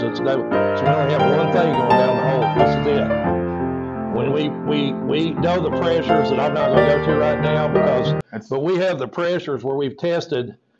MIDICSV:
0, 0, Header, 1, 2, 480
1, 0, Start_track
1, 0, Tempo, 681818
1, 362, Time_signature, 3, 2, 24, 8
1, 2288, Tempo, 703400
1, 4208, Tempo, 664452
1, 5756, End_track
2, 0, Start_track
2, 0, Title_t, "Upright piano"
2, 0, Program_c, 0, 0
2, 0, Control_c, 0, 64, 127
2, 0, Note_on_c, 0, 46, 60
2, 0, Note_on_c, 0, 53, 51
2, 0, Note_on_c, 0, 62, 57
2, 0, Note_on_c, 0, 65, 50
2, 0, Note_on_c, 0, 68, 57
2, 0, Note_on_c, 0, 70, 68
2, 0, Note_on_c, 0, 72, 63
2, 0, Note_on_c, 0, 74, 76
2, 97, Note_off_c, 0, 74, 0
2, 119, Note_off_c, 0, 53, 0
2, 129, Note_on_c, 0, 53, 52
2, 333, Note_off_c, 0, 46, 0
2, 340, Note_off_c, 0, 65, 0
2, 341, Note_off_c, 0, 68, 0
2, 349, Note_off_c, 0, 62, 0
2, 356, Note_off_c, 0, 53, 0
2, 361, Note_on_c, 0, 43, 70
2, 370, Control_c, 0, 64, 0
2, 373, Note_on_c, 0, 75, 77
2, 375, Note_off_c, 0, 70, 0
2, 377, Note_off_c, 0, 72, 0
2, 382, Note_on_c, 0, 72, 68
2, 383, Note_on_c, 0, 70, 61
2, 496, Control_c, 0, 64, 127
2, 594, Note_on_c, 0, 51, 50
2, 603, Note_on_c, 0, 77, 82
2, 609, Note_off_c, 0, 75, 0
2, 834, Note_off_c, 0, 70, 0
2, 834, Note_off_c, 0, 72, 0
2, 836, Note_on_c, 0, 55, 56
2, 841, Note_on_c, 0, 79, 83
2, 845, Note_on_c, 0, 70, 60
2, 845, Note_on_c, 0, 72, 67
2, 846, Note_off_c, 0, 77, 0
2, 1077, Note_on_c, 0, 58, 56
2, 1214, Note_off_c, 0, 79, 0
2, 1221, Note_on_c, 0, 82, 83
2, 1315, Note_off_c, 0, 55, 0
2, 1325, Note_on_c, 0, 55, 58
2, 1333, Note_off_c, 0, 72, 0
2, 1337, Note_off_c, 0, 82, 0
2, 1340, Note_on_c, 0, 81, 96
2, 1343, Note_on_c, 0, 72, 68
2, 1344, Note_on_c, 0, 75, 72
2, 1539, Note_off_c, 0, 51, 0
2, 1545, Note_off_c, 0, 70, 0
2, 1569, Note_on_c, 0, 51, 46
2, 1703, Note_on_c, 0, 79, 74
2, 1707, Note_off_c, 0, 81, 0
2, 1779, Note_off_c, 0, 43, 0
2, 1786, Note_off_c, 0, 58, 0
2, 1789, Note_off_c, 0, 72, 0
2, 1790, Note_off_c, 0, 75, 0
2, 1794, Note_off_c, 0, 55, 0
2, 1801, Note_off_c, 0, 51, 0
2, 1803, Note_on_c, 0, 38, 67
2, 1807, Note_off_c, 0, 79, 0
2, 1818, Control_c, 0, 64, 0
2, 1824, Note_on_c, 0, 77, 88
2, 1828, Note_on_c, 0, 69, 59
2, 1828, Note_on_c, 0, 74, 60
2, 1934, Control_c, 0, 64, 127
2, 2045, Note_on_c, 0, 45, 43
2, 2151, Note_off_c, 0, 77, 0
2, 2172, Note_off_c, 0, 74, 0
2, 2182, Note_on_c, 0, 74, 61
2, 2270, Note_off_c, 0, 69, 0
2, 2272, Note_off_c, 0, 38, 0
2, 2281, Note_off_c, 0, 45, 0
2, 2281, Note_on_c, 0, 41, 60
2, 2296, Control_c, 0, 64, 0
2, 2297, Note_on_c, 0, 72, 55
2, 2299, Note_off_c, 0, 74, 0
2, 2304, Note_on_c, 0, 65, 39
2, 2304, Note_on_c, 0, 69, 39
2, 2428, Control_c, 0, 64, 127
2, 2524, Note_on_c, 0, 48, 45
2, 2766, Note_on_c, 0, 57, 40
2, 2986, Note_off_c, 0, 72, 0
2, 2990, Note_off_c, 0, 65, 0
2, 2990, Note_off_c, 0, 69, 0
2, 3012, Note_on_c, 0, 60, 43
2, 3243, Note_off_c, 0, 57, 0
2, 3253, Note_on_c, 0, 57, 48
2, 3464, Note_off_c, 0, 48, 0
2, 3491, Note_on_c, 0, 48, 40
2, 3701, Note_off_c, 0, 41, 0
2, 3734, Note_on_c, 0, 41, 57
2, 3945, Note_off_c, 0, 60, 0
2, 3957, Note_off_c, 0, 48, 0
2, 3967, Note_on_c, 0, 48, 47
2, 3977, Note_on_c, 0, 72, 73
2, 4182, Note_off_c, 0, 57, 0
2, 4195, Note_off_c, 0, 72, 0
2, 4206, Note_on_c, 0, 57, 47
2, 4226, Note_on_c, 0, 77, 89
2, 4231, Note_on_c, 0, 72, 62
2, 4234, Note_on_c, 0, 69, 65
2, 4452, Note_on_c, 0, 60, 46
2, 4594, Note_on_c, 0, 75, 81
2, 4596, Note_off_c, 0, 77, 0
2, 4667, Note_off_c, 0, 41, 0
2, 4671, Note_off_c, 0, 48, 0
2, 4677, Note_off_c, 0, 72, 0
2, 4679, Note_off_c, 0, 57, 0
2, 4679, Note_off_c, 0, 69, 0
2, 4687, Note_off_c, 0, 60, 0
2, 4693, Note_on_c, 0, 39, 66
2, 4696, Note_off_c, 0, 75, 0
2, 4704, Control_c, 0, 64, 0
2, 4715, Note_on_c, 0, 67, 64
2, 4716, Note_on_c, 0, 70, 57
2, 4717, Note_on_c, 0, 74, 85
2, 4840, Control_c, 0, 64, 127
2, 4929, Note_on_c, 0, 46, 45
2, 4950, Note_off_c, 0, 74, 0
2, 4951, Note_on_c, 0, 72, 73
2, 5170, Note_on_c, 0, 51, 48
2, 5183, Note_off_c, 0, 70, 0
2, 5186, Note_off_c, 0, 72, 0
2, 5194, Note_on_c, 0, 70, 72
2, 5389, Note_off_c, 0, 67, 0
2, 5409, Note_on_c, 0, 55, 53
2, 5415, Note_off_c, 0, 70, 0
2, 5426, Note_on_c, 0, 70, 55
2, 5428, Note_on_c, 0, 67, 58
2, 5429, Note_on_c, 0, 75, 75
2, 5636, Note_off_c, 0, 51, 0
2, 5647, Note_on_c, 0, 51, 52
2, 5756, Note_off_c, 0, 39, 0
2, 5756, Note_off_c, 0, 46, 0
2, 5756, Note_off_c, 0, 51, 0
2, 5756, Note_off_c, 0, 55, 0
2, 5756, Note_off_c, 0, 67, 0
2, 5756, Note_off_c, 0, 70, 0
2, 5756, Note_off_c, 0, 75, 0
2, 5756, End_track
0, 0, End_of_file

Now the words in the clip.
That's so we only have one thing going down the hole. This is it. When we we we know the pressures that I'm not going to go to right now because, That's- but we have the pressures where we've tested